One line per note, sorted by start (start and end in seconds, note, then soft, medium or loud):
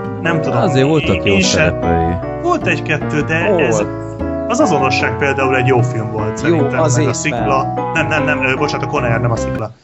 0.00 0.18 G3 medium
0.00 0.18 G4 medium
0.00 0.18 A#4 medium
0.04 0.97 G#1 medium
0.25 0.41 D#3 medium
0.25 0.41 D#4 medium
0.25 0.45 E4 medium
0.25 0.41 F#4 medium
0.25 0.45 A#4 medium
0.25 0.45 C#5 medium
0.25 0.44 E5 medium
0.44 0.60 B2 medium
0.44 0.61 B3 medium
0.44 0.82 F#4 medium
0.44 0.61 B4 medium
0.44 0.82 C#5 medium
0.44 0.82 D#5 medium
0.44 0.81 F#5 medium
0.64 0.96 D#3 medium
0.64 0.96 D#4 medium
0.64 0.97 F#4 medium
1.03 1.58 D#2 medium
1.03 1.36 D#3 medium
1.03 1.36 D#4 medium
1.03 1.36 F#4 medium
1.03 1.41 C#5 medium
1.43 1.59 B2 medium
1.43 1.59 B3 medium
1.43 1.59 B4 medium
1.43 1.80 D#5 medium
1.62 2.55 B1 medium
1.62 1.79 D#3 medium
1.62 1.79 D#4 medium
1.62 1.79 F#4 medium
1.82 2.15 B2 medium
1.82 2.15 B3 medium
1.82 2.15 B4 medium
1.82 2.02 F#5 loud
2.03 2.22 E5 medium
2.22 2.54 D3 medium
2.22 2.55 D4 medium
2.22 2.55 F#4 medium
2.22 2.59 D5 medium
2.61 2.98 A#1 medium
2.61 2.94 D3 medium
2.61 2.94 D4 medium
2.61 2.94 F4 medium
3.00 3.19 A#1 medium
3.00 3.34 A#2 medium
3.00 3.34 A#3 medium
3.00 3.34 A#4 medium
3.20 4.14 A1 medium
3.41 3.57 A2 medium
3.41 3.57 A3 medium
3.41 3.57 A4 medium
3.61 3.77 A2 medium
3.61 3.77 A3 medium
3.61 3.77 A4 medium
3.80 4.13 C#3 medium
3.80 4.13 C#4 medium
3.80 4.13 E4 medium
4.19 4.75 E2 medium
4.19 4.52 C#3 medium
4.19 4.53 C#4 medium
4.19 4.53 E4 medium
4.19 4.58 E5 medium
4.60 4.76 A2 medium
4.60 4.76 A3 medium
4.60 4.76 A4 medium
4.60 4.97 F#5 loud
4.79 5.72 F#2 medium
4.79 4.96 C#3 medium
4.79 4.96 C#4 medium
4.79 4.96 E4 medium
4.99 5.32 A2 medium
4.99 5.32 A3 medium
4.99 5.32 A4 medium
4.99 5.20 A5 loud
5.21 5.39 G#5 medium
5.39 5.72 C#3 medium
5.39 5.72 C#4 medium
5.39 5.72 E4 medium
5.39 5.77 F#5 medium
5.79 6.15 B1 medium
5.79 6.11 D#3 medium
5.79 6.11 D#4 medium
5.79 6.11 F#4 medium
6.18 6.36 D#2 medium
6.18 6.51 A2 medium
6.18 6.51 A3 medium
6.18 6.51 A4 medium
6.38 7.31 E2 medium
6.58 6.74 B2 medium
6.58 6.75 B3 medium
6.58 6.75 B4 medium
6.78 6.94 B2 medium
6.78 6.94 B3 medium
6.78 6.95 B4 medium
6.98 7.30 E3 medium
6.98 7.30 D#4 medium
6.98 7.31 E4 medium
7.37 7.93 B1 medium
7.37 7.70 E3 medium
7.37 7.70 D#4 medium
7.37 7.70 E4 medium
7.37 7.75 F#5 medium
7.77 7.93 B2 medium
7.77 7.93 B3 medium
7.77 7.93 B4 medium
7.77 8.14 G#5 medium
7.96 8.90 G#1 medium
7.96 8.13 D#3 medium
7.96 8.13 D#4 medium
7.96 8.13 E4 medium
8.17 8.49 C3 medium
8.17 8.50 C4 medium
8.17 8.50 C5 medium
8.17 8.36 B5 loud
8.37 8.56 A5 medium
8.57 8.89 D#3 medium
8.57 8.89 D#4 medium
8.57 8.89 F#4 medium
8.57 8.94 G#5 medium
8.96 9.33 C2 medium
8.96 9.28 D#3 medium
8.96 9.29 D#4 medium
8.96 9.29 F#4 medium
9.35 9.54 C2 medium
9.35 9.59 C3 medium
9.35 9.59 C4 medium
9.35 9.59 C5 medium
9.55 9.59 C#2 medium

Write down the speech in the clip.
Nem tudom. Azért voltak jó szerepei. Volt egy-kettő, de ez, az azonosság például egy jó film volt szerintem. Jó, az meg a szikla. Nem, nem, nem, ö, bocsánat, a Conair, nem a szikla.